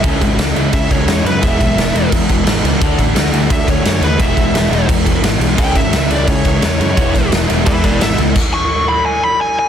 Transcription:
<<
  \new Staff \with { instrumentName = "Lead electric guitar" } { \time 4/4 \key e \mixolydian \tempo 4 = 173 r2 e''8 cis''4 b'8 | e''2 r2 | r2 e''8 cis''4 b'8 | e''2 r2 |
g''8 e''4 d''8 cis''4 cis''4~ | cis''4 r4 <b' e''>8 <b' d''>8 e''8 r8 | r8 cis'''4 b''8 gis''8 b''8 gis''8 gis''8 | }
  \new Staff \with { instrumentName = "Overdriven electric guitar" } { \time 4/4 \key e \mixolydian <cis gis cis' e'>4. <cis gis cis' e'>2~ <cis gis cis' e'>8 | <e gis b e'>4. <e gis b e'>2~ <e gis b e'>8 | <d a d' fis'>4. <d a d' fis'>2~ <d a d' fis'>8 | <e gis b e'>4. <e gis b e'>2~ <e gis b e'>8 |
<cis gis cis' e'>4. <cis gis cis' e'>2~ <cis gis cis' e'>8 | <e gis b e'>4. <e gis b e'>2~ <e gis b e'>8 | r1 | }
  \new Staff \with { instrumentName = "Distorted electric guitar" } { \clef bass \time 4/4 \key e \mixolydian <cis gis cis'>8 <cis gis>8 <cis gis>8 <cis gis>8 <cis gis>8 <cis gis>8 <cis gis>8 <cis gis>8 | <e gis b>8 <e gis>8 <e gis>8 <e gis>8 <e gis>8 <e gis>8 <e gis>8 <e gis>8 | <d a d'>8 <d a>8 <d a>8 <d a>8 <d a>8 <d a>8 <d a>8 <d a>8 | <e gis b>8 <e gis>8 <e gis>8 <e gis>8 <e gis>8 <e gis>8 <e gis>8 <e gis>8 |
<cis gis cis'>8 <cis gis>8 <cis gis>8 <cis gis>8 <cis gis>8 <cis gis>8 <cis gis>8 <cis gis>8 | <e gis b>8 <e gis>8 <e gis>8 <e gis>8 <e gis>8 <e gis>8 <e gis>8 <e gis>8 | r1 | }
  \new Staff \with { instrumentName = "Picked electric bass" } { \clef bass \time 4/4 \key e \mixolydian cis,8 gis,,8 cis,8 cis,8 cis8 cis,8 e,8 fis,8 | e,,8 b,,8 e,,8 e,,8 e,8 e,,8 gis,,8 cis,8 | d,8 a,,8 d,8 d,8 d8 d,8 fis,8 dis,8 | e,,8 b,,8 e,,8 e,,8 e,8 e,,8 gis,,8 b,,8 |
cis,8 gis,,8 cis,8 cis,8 cis8 cis,8 e,8 fis,8 | e,,8 b,,8 e,,8 e,,8 e,8 e,,8 gis,,8 cis,8 | r1 | }
  \new DrumStaff \with { instrumentName = "Drums" } \drummode { \time 4/4 <cymc bd>8 <cymc bd>8 <cymc sn>8 cymc8 <cymc bd>8 <cymc bd>8 <cymc sn>8 cymc8 | <cymc bd>8 <cymc bd>8 <cymc sn>8 cymc8 <cymc bd>8 <cymc bd>8 <cymc sn>8 cymc8 | <cymc bd>8 <cymc bd>8 <cymc sn>8 cymc8 <cymc bd>8 <cymc bd>8 <cymc sn>8 cymc8 | <cymc bd>8 <cymc bd>8 <cymc sn>8 cymc8 <cymc bd>8 <cymc bd>8 <cymc sn>8 cymc8 |
<cymc bd>8 <cymc bd>8 <cymc sn>8 cymc8 <cymc bd>8 <cymc bd>8 <cymc sn>8 cymc8 | <cymc bd>8 <cymc bd>8 <cymc sn>8 cymc8 <cymc bd>8 <cymc bd>8 <cymc sn>8 cymc8 | <cymc bd>4 r4 r4 r4 | }
>>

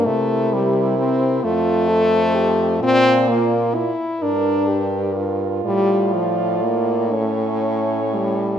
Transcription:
<<
  \new Staff \with { instrumentName = "French horn" } { \time 6/8 \key d \minor \tempo 4. = 43 bes'4. c''4. | d''4 r8 bes'4. | d''4. cis''4. | }
  \new Staff \with { instrumentName = "French horn" } { \time 6/8 \key d \minor e'4. f'8 a'8 g'8 | f'4 r8 bes'8 g'8 f'8~ | f'4. cis'4. | }
  \new Staff \with { instrumentName = "French horn" } { \time 6/8 \key d \minor a8 g8 c'8 a4. | c'8 bes8 e'8 d'4 r8 | g8 f8 bes8 a4 g8 | }
  \new Staff \with { instrumentName = "French horn" } { \clef bass \time 6/8 \key d \minor c4. f,4. | bes,4 r8 g,4. | a,2. | }
>>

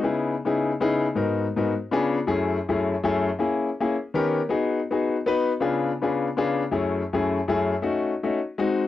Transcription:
\new Staff \with { instrumentName = "Grand piano" } { \time 4/4 \key cis \minor \tempo 4 = 216 <cis b dis' e' gis'>4 r8 <cis b dis' e' gis'>4 r16 <cis b dis' e' gis'>8. r8 | <gis, b dis' fis' ais'>4 r8 <gis, b dis' fis' ais'>8 r8. <cis b d' eis' gis'>8. r8 | <fis, a cis' e' gis'>4 r8 <fis, a cis' e' gis'>4 r16 <fis, a cis' e' gis'>8. r8 | <ais cis' e' gis'>4 r8 <ais cis' e' gis'>8 r8. <dis b cis' g' ais'>8. r8 |
<b dis' fis' gis'>4 r8 <b dis' fis' gis'>4 r16 <b dis' fis' b'>8. r8 | <cis b d' eis' gis'>4 r8 <cis b d' eis' gis'>4 r16 <cis b d' eis' gis'>8. r8 | <fis, a cis' e' gis'>4 r8 <fis, a cis' e' gis'>4 r16 <fis, a cis' e' gis'>8. r8 | <a cis' dis' fis'>4 r8 <a cis' dis' fis'>8 r8. <gis bis dis' fis'>8. r8 | }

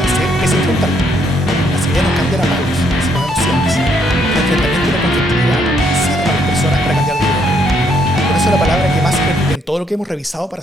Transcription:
<<
  \new Staff \with { instrumentName = "Lead electric guitar" } { \time 4/4 \key fis \minor \tempo 4 = 125 fis'4. r2 r8 | r2 r8 b''16 a''16 b''16 a''16 e''16 f''16 | e''16 b'16 b'16 b'16 b'16 f'16 a'16 f'16 r16 e'16 f'4. | fis''8 eis''8 fis''4 fis''8 a''4 gis''8 |
fis''8 a''8 gis''4 fis''4. r8 | }
  \new Staff \with { instrumentName = "Distorted electric guitar" } { \clef bass \time 4/4 \key fis \minor <b, fis>16 <fis, cis>8 <fis, cis>16 <fis, cis>16 <fis, cis>16 <fis, cis>16 <fis, cis>16 <e, b,>16 <fis, cis>16 <fis, cis>8 <a, e>16 <fis, cis>16 <fis, cis>16 <fis, cis>16 | <f, c f>8 <f, c>8 <fis, cis>16 <f, c>16 <f, c>16 <f, c>16 <f, c>16 <f, c>16 r8 <fis, cis>16 <f, c>16 <f, c>16 <f, c>16 | <gis, dis gis>8 <f, c>16 <d a>16 <b, fis b>8 <d a d'>8 <f, c>16 <a, e>16 <cis gis>16 <f, c>16 <b, fis b>8 <d a d'>8 | <fis, cis fis>8 <fis, cis>8 <gis, dis>16 <fis, cis>16 <fis, cis>16 <fis, cis>16 <fis, cis>16 <fis, cis>16 r8 <gis, dis>16 <fis, cis>16 <fis, cis>16 <fis, cis>16 |
<b, fis>16 <fis, cis>8 <fis, cis>16 <fis, cis>16 <fis, cis>16 <fis, cis>16 <fis, cis>16 <e, b,>16 <fis, cis>16 <fis, cis>8 <a, e>16 <fis, cis>16 <fis, cis>16 <fis, cis>16 | }
  \new Staff \with { instrumentName = "Distorted electric guitar" } { \clef bass \time 4/4 \key fis \minor <b, fis>16 <fis, cis>8 <fis, cis>16 <fis, cis>16 <fis, cis>16 <fis, cis>16 <fis, cis>16 <e, b,>16 <fis, cis>16 <fis, cis>8 <a, e>16 <fis, cis>16 <fis, cis>16 <fis, cis>16 | <f, c f>8 <f, c>8 <fis, cis>16 <f, c>16 <f, c>16 <f, c>16 <f, c>16 <f, c>16 r8 <fis, cis>16 <f, c>16 <f, c>16 <f, c>16 | <gis, dis gis>8 <f, c>16 <d a>16 <b, fis b>8 <d a d'>8 <f, c>16 <a, e>16 <cis gis>16 <f, c>16 <b, fis b>8 <d a d'>8 | <fis, cis fis>8 <fis, cis>8 <gis, dis>16 <fis, cis>16 <fis, cis>16 <fis, cis>16 <fis, cis>16 <fis, cis>16 r8 <gis, dis>16 <fis, cis>16 <fis, cis>16 <fis, cis>16 |
<b, fis>16 <fis, cis>8 <fis, cis>16 <fis, cis>16 <fis, cis>16 <fis, cis>16 <fis, cis>16 <e, b,>16 <fis, cis>16 <fis, cis>8 <a, e>16 <fis, cis>16 <fis, cis>16 <fis, cis>16 | }
  \new Staff \with { instrumentName = "Overdriven electric guitar" } { \clef bass \time 4/4 \key fis \minor <b, fis>16 <fis, cis>8 <fis, cis>16 <fis, cis>16 <fis, cis>16 <fis, cis>16 <fis, cis>16 <e, b,>16 <fis, cis>16 <fis, cis>8 <a, e>16 <fis, cis>16 <fis, cis>16 <fis, cis>16 | <f, c f>8 <f, c>8 <fis, cis>16 <f, c>16 <f, c>16 <f, c>16 <f, c>16 <f, c>16 r8 <fis, cis>16 <f, c>16 <f, c>16 <f, c>16 | <gis, dis gis>8 <f, c>16 <d a>16 <b, fis b>8 <d a d'>8 <f, c>16 <a, e>16 <cis gis>16 <f, c>16 <b, fis b>8 <d a d'>8 | <fis, cis fis>8 <fis, cis>8 <gis, dis>16 <fis, cis>16 <fis, cis>16 <fis, cis>16 <fis, cis>16 <fis, cis>16 r8 <gis, dis>16 <fis, cis>16 <fis, cis>16 <fis, cis>16 |
<b, fis>16 <fis, cis>8 <fis, cis>16 <fis, cis>16 <fis, cis>16 <fis, cis>16 <fis, cis>16 <e, b,>16 <fis, cis>16 <fis, cis>8 <a, e>16 <fis, cis>16 <fis, cis>16 <fis, cis>16 | }
  \new Staff \with { instrumentName = "Picked electric bass" } { \clef bass \time 4/4 \key fis \minor b,,16 fis,,8 fis,,16 fis,,16 fis,,16 fis,,16 fis,,16 e,,16 fis,,16 fis,,8 a,,16 fis,,16 fis,,16 fis,,16 | f,,8 f,,8 fis,,16 f,,16 f,,16 f,,16 f,,16 f,,16 r8 fis,,16 f,,16 f,,16 f,,16 | gis,,8 f,,16 d,16 b,,8 d,8 f,,16 a,,16 cis,16 f,,16 b,,8 d,8 | fis,,8 fis,,8 gis,,16 fis,,16 fis,,16 fis,,16 fis,,16 fis,,16 r8 gis,,16 fis,,16 fis,,16 fis,,16 |
b,,16 fis,,8 fis,,16 fis,,16 fis,,16 fis,,16 fis,,16 e,,16 fis,,16 fis,,8 a,,16 fis,,16 fis,,16 fis,,16 | }
  \new DrumStaff \with { instrumentName = "Drums" } \drummode { \time 4/4 <hho bd>8 hho8 <hho sn>8 hho8 <hho bd>8 hho8 <hho sn>8 hho8 | <cymc bd>8 hho8 <hho sn>8 hho8 <hho bd>8 hho8 <hho sn>8 hho8 | <hho bd>8 <hho bd>8 <hho sn>8 <hho bd>8 sn8 tommh16 tommh16 toml8 tomfh16 tomfh16 | <cymc bd>8 hho8 <hho sn>8 hho8 <hho bd>8 hho8 <hho sn>8 hho8 |
<hho bd>8 hho8 <hho sn>8 hho8 <hho bd>8 hho8 <hho sn>8 hho8 | }
>>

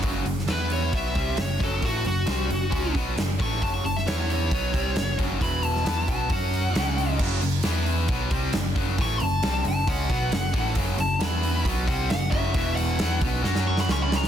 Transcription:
<<
  \new Staff \with { instrumentName = "Lead electric guitar" } { \time 4/4 \key e \lydian \tempo 4 = 134 r4 b'8 cis''8 e''4 cis''8 a'8 | fis'8 fis'2 r4 cis'''8 | a''16 cis'''16 a''16 e''16 cis''8 cis''2 r8 | b''8 a''4 a''8 fis''2 |
r1 | cis'''8 a''4 a''8 fis''2 | r8 a''8 b''4 r8 fis''8 fis''8 e''8~ | e''8 fis''4 r4 cis'''16 b''16 cis'''16 b''16 ais''8 | }
  \new Staff \with { instrumentName = "Distorted electric guitar" } { \clef bass \time 4/4 \key e \lydian <fis, cis fis>8 <fis, cis>8 <e b e'>4 <b, fis b>8 <bis, g bis>8 <fis, cis>8 <fis, cis fis>8 | <a, e a>8 <fis, cis>8 <bis, g bis>8 <fis, cis>8 <cis gis cis'>8 <b, fis b>8 <fis, cis>8 <a, e a>8 | <fis, cis fis>8 <fis, cis>8 <e b e'>4 <b, fis b>8 <bis, g bis>8 <fis, cis>8 <fis, cis fis>8 | <e, b, e>4 <e b e'>8 <b, fis b>8 <fis cis' fis'>4 <cis gis cis'>4 |
<fis, cis fis>8 <fis, cis>8 <e b e'>4 <b, fis b>8 <bis, g bis>8 <fis, cis>8 <fis, cis fis>8 | <a, e a>8 <fis, cis>8 <bis, g bis>8 <fis, cis>8 <cis gis cis'>8 <b, fis b>8 <fis, cis>8 <a, e a>8 | <fis, cis fis>8 <fis, cis>8 <e b e'>4 <b, fis b>8 <bis, g bis>8 <fis, cis>8 <fis, cis fis>8 | <e, b, e>4 <e b e'>8 <b, fis b>8 <fis cis' fis'>4 <cis gis cis'>4 | }
  \new Staff \with { instrumentName = "Overdriven electric guitar" } { \clef bass \time 4/4 \key e \lydian <fis, cis fis>8 <fis, cis>8 <e b e'>4 <b, fis b>8 <bis, g bis>8 <fis, cis>8 <fis, cis fis>8 | <a, e a>8 <fis, cis>8 <bis, g bis>8 <fis, cis>8 <cis gis cis'>8 <b, fis b>8 <fis, cis>8 <a, e a>8 | <fis, cis fis>8 <fis, cis>8 <e b e'>4 <b, fis b>8 <bis, g bis>8 <fis, cis>8 <fis, cis fis>8 | <e, b, e>4 <e b e'>8 <b, fis b>8 <fis cis' fis'>4 <cis gis cis'>4 |
<fis, cis fis>8 <fis, cis>8 <e b e'>4 <b, fis b>8 <bis, g bis>8 <fis, cis>8 <fis, cis fis>8 | <a, e a>8 <fis, cis>8 <bis, g bis>8 <fis, cis>8 <cis gis cis'>8 <b, fis b>8 <fis, cis>8 <a, e a>8 | <fis, cis fis>8 <fis, cis>8 <e b e'>4 <b, fis b>8 <bis, g bis>8 <fis, cis>8 <fis, cis fis>8 | <e, b, e>4 <e b e'>8 <b, fis b>8 <fis cis' fis'>4 <cis gis cis'>4 | }
  \new Staff \with { instrumentName = "Picked electric bass" } { \clef bass \time 4/4 \key e \lydian fis,,8 fis,,8 e,4 b,,8 bis,,8 fis,,8 fis,,8 | a,,8 fis,,8 bis,,8 fis,,8 cis,8 b,,8 fis,,8 a,,8 | fis,,8 fis,,8 e,4 b,,8 bis,,8 fis,,8 fis,,8 | e,,4 e,8 b,,8 fis,4 cis,4 |
fis,,8 fis,,8 e,4 b,,8 bis,,8 fis,,8 fis,,8 | a,,8 fis,,8 bis,,8 fis,,8 cis,8 b,,8 fis,,8 a,,8 | fis,,8 fis,,8 e,4 b,,8 bis,,8 fis,,8 fis,,8 | e,,4 e,8 b,,8 fis,4 cis,4 | }
  \new DrumStaff \with { instrumentName = "Drums" } \drummode { \time 4/4 <hho bd>8 hho16 sn16 <hho sn>8 hho8 <hho bd>8 <hho bd>8 <hho sn>8 <hho bd>8 | <hho bd>8 hho8 <hho sn>8 hho8 <hho bd>8 <hho bd>8 <hho sn>8 <hho bd>8 | <hho bd>8 hho16 sn16 <hho sn>8 hho8 <hho bd>8 <hho bd>8 <hho sn>8 <hho bd>8 | <hho bd>8 hho16 sn16 <hho sn>8 <hho bd>8 <hho bd>8 hho8 <hho sn>8 hho8 |
<cymc bd>8 hho8 <hho sn>8 hho8 <hho bd>8 <hho bd>8 <hho sn>8 <hho bd>8 | <hho bd>8 hho8 <hho sn>8 hho8 <hho bd>8 <hho bd>8 <hho sn>8 <hho bd>8 | <hho bd>8 hho8 <hho sn>8 hho8 <hho bd>8 <hho bd>8 <hho sn>8 <hho bd>8 | <hho bd>8 hho8 <hho sn>8 <hho bd>8 sn16 sn8 sn16 sn8 sn16 sn16 | }
>>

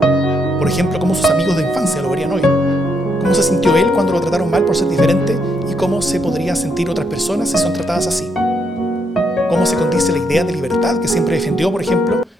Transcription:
\new Staff \with { instrumentName = "Upright piano" } { \time 6/8 \key dis \minor \tempo 4. = 50 << { dis''4. dis''4. | cis''4 b'8 ais'4 gis'8 | cis''4. r4. | dis''4 fis''4 dis''16 cis''16 ais'16 b'16 |
ais'4 ais'8 gis'4 ais'16 b'16 | } \\ { <fis,, fis, dis'>16 fis'16 dis'16 fis16 fis'16 dis'16 cis'16 dis'16 fis'16 fis16 fis'16 dis'16 | <fis,, fis,>16 cis'16 eis'16 gis16 eis'16 cis'16 b16 cis'16 eis'16 gis16 eis'16 cis'16 | <fis,, fis,>16 gis16 eis'16 gis16 eis'16 cis'16 b16 cis'16 eis'16 gis16 eis'16 cis'16 | fis,8 <fis fis'>8 <ais fis'>8 <ais fis'>8 <fis fis'>8 <ais fis'>8 |
fis,8 <fis fis'>8 <ais fis'>8 <ais fis'>8 <fis fis'>8 <ais fis'>8 | } >> }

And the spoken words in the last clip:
Por ejemplo, cómo sus amigos de infancia lo verían hoy. Cómo se sintió él cuando lo trataron mal por ser diferente y cómo se podrían sentir otras personas si son tratadas así. Cómo se condice la idea de libertad que siempre defendió, por ejemplo,